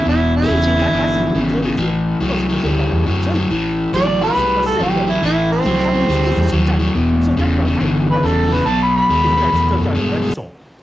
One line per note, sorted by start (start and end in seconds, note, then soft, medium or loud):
0.05 0.41 E1 medium
0.05 0.45 E2 medium
0.05 0.45 B2 loud
0.05 0.34 E4 medium
0.37 1.61 E4 loud
0.48 0.84 E1 medium
0.48 0.74 E2 medium
0.48 0.74 C#3 medium
0.76 0.90 E2 medium
0.76 0.90 C#3 medium
0.91 1.28 G1 medium
0.91 1.31 E2 medium
0.91 1.32 D3 medium
1.34 1.71 G#1 medium
1.34 1.60 E2 medium
1.34 1.60 C#3 loud
1.62 1.76 E2 medium
1.62 1.76 C#3 medium
1.77 2.14 A1 medium
1.77 2.18 A2 medium
1.77 2.18 E3 medium
2.21 2.57 C2 medium
2.21 2.46 A2 medium
2.21 2.46 F#3 medium
2.49 2.62 A2 medium
2.49 2.63 F#3 medium
2.64 2.87 D2 medium
2.64 3.04 A2 medium
2.64 3.04 G3 medium
2.92 3.05 E2 medium
3.06 3.43 F#2 medium
3.06 3.32 A2 medium
3.06 3.32 F#3 medium
3.34 3.48 A2 medium
3.34 3.49 F#3 medium
3.50 3.86 A1 medium
3.50 3.90 A2 medium
3.50 3.90 E3 medium
3.93 4.29 A1 medium
3.93 4.19 A2 medium
3.93 4.19 F#3 medium
3.93 4.22 D5 loud
4.21 4.35 A2 medium
4.21 4.35 F#3 medium
4.21 4.64 B4 loud
4.36 4.72 C2 medium
4.36 4.76 A2 medium
4.36 4.77 G3 medium
4.66 4.80 A4 medium
4.79 5.15 A1 medium
4.79 5.04 A2 medium
4.79 5.05 F#3 medium
4.79 5.12 G4 medium
5.07 5.21 A2 medium
5.07 5.21 F#3 medium
5.07 5.23 E4 medium
5.23 5.59 A1 medium
5.23 5.63 A2 medium
5.23 5.63 E3 medium
5.23 5.51 E4 medium
5.52 6.76 C4 loud
5.65 6.01 C2 medium
5.65 5.91 A2 medium
5.65 5.91 F#3 loud
5.93 6.07 A2 medium
5.93 6.07 F#3 medium
6.09 6.32 D2 medium
6.09 6.49 A2 medium
6.09 6.49 G3 medium
6.36 6.49 E2 medium
6.51 6.87 D#2 medium
6.51 6.77 A2 medium
6.51 6.77 F#3 medium
6.79 6.93 A2 medium
6.79 6.93 F#3 medium
6.94 7.30 E1 medium
6.94 7.34 E2 medium
6.94 7.35 B2 medium
7.37 7.73 E1 medium
7.37 7.62 E2 medium
7.37 7.63 C#3 medium
7.65 7.79 E2 medium
7.65 7.79 C#3 medium
7.80 8.16 G1 medium
7.80 8.20 E2 medium
7.80 8.20 D3 medium
8.11 8.27 B4 medium
8.23 8.59 E1 medium
8.23 8.48 E2 medium
8.23 8.49 C#3 medium
8.23 8.54 A4 medium
8.51 8.65 E2 medium
8.51 8.65 C#3 medium
8.51 8.69 B4 medium
8.66 9.02 B1 medium
8.66 9.06 B2 medium
8.66 9.06 F#3 medium
8.66 8.81 A5 medium
8.82 8.96 B5 medium
8.96 9.79 B5 loud
9.09 9.45 D#2 medium
9.09 9.35 B2 medium
9.09 9.35 G#3 loud
9.37 9.51 B2 medium
9.37 9.51 G#3 medium
9.52 9.76 E2 medium
9.52 9.92 B2 medium
9.52 9.92 A3 medium
9.80 9.93 F#2 medium
9.95 10.31 G2 medium
9.95 10.20 B2 medium
9.95 10.20 G#3 loud
10.22 10.34 B2 medium
10.22 10.34 G#3 medium